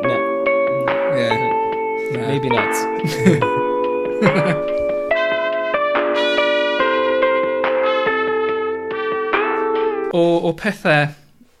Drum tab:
HH |x-x-x-x-x-x-x-x-|x-x-x-x-x-x-x-x-|x-x-x-x-x-x-x-o-|
CP |----x-------x---|----x-------x---|----x-------x---|
BD |o--o---oo-o-----|o--o---o-o-o----|o--o--ooo-oo----|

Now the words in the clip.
Na. Na. Yeah. Na. Maybe not. o, o pethau